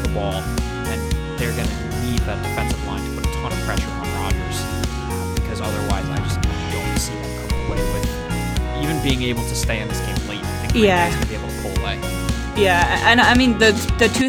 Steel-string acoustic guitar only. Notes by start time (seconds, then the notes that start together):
0.04 D#3 A#3 C#4 F#4
0.43 A#3 C#4 F#4
0.70 A#3 C#4 F#4
1.37 D#3 A#3 C#4 F#4
1.63 D#3 A#3 C#4 F#4
1.90 D#3 A#3 C#4 F#4
2.17 F#3 A#3 C#4 F4
2.57 A#3 C#4 F4
2.83 A#3 C#4 F4
3.49 F#3 A#3 C#4 F4
3.76 F#3 A#3 C#4 F4
4.02 F#3 A#3 C#4 F4
4.29 F#3 A#3 C#4
4.69 A#3 C#4 F4
4.96 A#3 C#4 F4
5.63 F#3 A#3 C#4 F4
5.89 F#3 A#3 C#4 F4
6.16 F#3 A#3 C#4 F4
6.43 F3 B3 D#4 G#4
6.83 B3 D#4 G#4
7.09 B3 D#4 G#4
7.76 F3 B3 D#4 G#4
8.03 F3 B3 D#4 G#4
8.29 F3 B3 D#4 G#4
8.56 B2 F#3 A#3 D#4 F#4
8.96 A#3 D#4 F#4
9.23 A#3 D#4 F#4
9.89 F#3 A#3 D#4 F#4
10.16 F#3 A#3 D#4 F#4
10.42 F#3 A#3 D#4 F#4
10.69 F#3 A#3 C#4 F4
11.09 A#3 C#4 F4
11.36 A#3 C#4 F4
12.02 F#3 A#3 C#4 F4
12.28 F#3 A#3 C#4 F4
12.54 F#3 A#3 C#4 F4
12.81 F#3 A#3 C#4 F4
13.21 A#3 C#4 F4
13.48 A#3 C#4 F4
14.14 F#3 A#3 C#4 F4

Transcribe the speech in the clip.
the ball, and they're going to need that defensive line to put a ton of pressure on Rodgers uh, because otherwise, I just I don't see them coming away with even being able to stay in this game late. I think Green Yeah. Bay is going to be able to pull away. Yeah, and I mean the the two